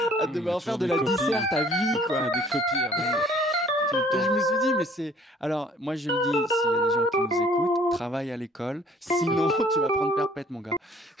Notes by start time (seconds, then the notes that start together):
0.11 A4
0.91 G4
1.06 A#4
1.18 D5
1.32 G5
1.56 F5
1.71 F#5
1.95 A#4
2.10 D#5
2.34 F#5
2.52 F5
2.75 F#5
2.92 F5
3.13 D5
3.29 D#5
3.54 F5
3.68 D5
3.93 C5
6.09 B4
6.34 A4
6.50 A#4
7.14 G4
7.31 F4
9.10 F4
9.27 G4
9.50 A4
9.89 G4
10.72 F4